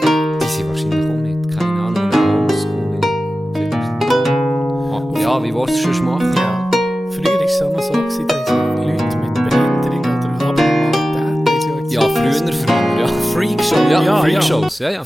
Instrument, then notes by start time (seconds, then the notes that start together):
hollow-body jazz guitar
0.02 D#3 D#4 G4
0.06 A#4
0.41 G4
0.92 D#4
1.60 F3
1.96 G3
2.12 G#2 D#3 C4 D#4 G#4
2.49 G4
3.03 A#4
3.55 D#4
3.72 A#2
4.01 G#4
4.07 C3 B4
4.25 C#3
5.15 D#4
5.68 D#4
5.84 F3
6.20 B3
6.36 F#3 C5
6.73 A#4
7.25 C#5
7.78 G#4
7.94 A#3
8.29 D#5
8.47 G#2 D#3 B3 F#4
8.99 A#2
9.36 B2
9.51 C#3 F3 B3 D#4
10.04 B2
10.40 C#3
10.57 D#3 A#3 D4 F4
10.93 G4
11.46 A#4
12.01 G4
12.15 A#3
12.67 A#2 F3 G#3 C#4 F4
13.59 G#4
13.71 D#3 B3 E4
13.75 C#4 F#4
14.63 F#4